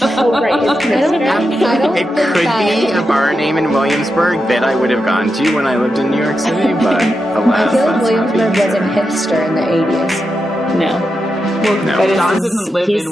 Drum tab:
CP |----x---|----x---|----x---|----x---|

CP |----x---|----x---|----x---|----x---|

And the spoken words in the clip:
Oh, right. It's I don't, I don't It could that, be a bar name in Williamsburg that I would have gone to when I lived in New York City, but I alas, feel like that's not the Williamsburg wasn't hipster in the 80s. no. Well, No. But John just- didn't live in.